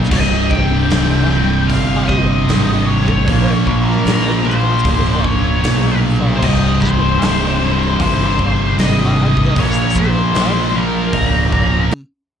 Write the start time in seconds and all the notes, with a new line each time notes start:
Already playing: A#2 A#3
0.11 C1 C2 G2 C3 D#5, kick, crash
0.50 G5, kick
0.90 C1, snare, open hi-hat
1.29 C2 G2 C3
1.68 G1 F5, kick, open hi-hat
2.08 D#5, kick
2.48 G#1 C2 G2 C3, snare, open hi-hat
2.86 C#5
3.08 kick
3.27 A#1 A#2 F3 A#3, kick, open hi-hat
3.67 A#1, kick
3.84 A#4
4.06 A#1, snare, open hi-hat
4.44 A#2 F3 A#3 C5
4.84 C#1, kick, open hi-hat
5.24 C#5, kick
5.63 B1 A#2 F3 A#3, snare, open hi-hat
6.36 C5
6.41 C1 C2 G2 C3 D#5, kick, crash
6.81 C5, kick
7.21 C1, snare, open hi-hat
7.58 C2 G2 C3
8.00 G1 C5, kick, open hi-hat
8.39 kick
8.76 G#1 C2 G2 C3 D#5, snare, open hi-hat
9.37 kick
9.55 A#1 A#2 F3 A#3, kick, open hi-hat
9.59 C#5
9.96 A#1 C5, kick
10.35 A#1, snare, open hi-hat
10.72 A#2 F3 A#3 A#4
11.13 C#1, kick, open hi-hat
11.52 kick
11.90 A#2